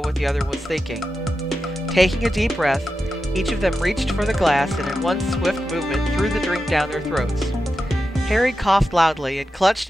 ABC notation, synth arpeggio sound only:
X:1
M:4/4
L:1/16
Q:1/4=122
K:C
V:1 name="Synth arpeggio sound"
z16 | z16 | C G, c c C C G D C C G, c c C C G | D C C G, c c C C G D G, G C _B, C B, |
C z C2 z12 |]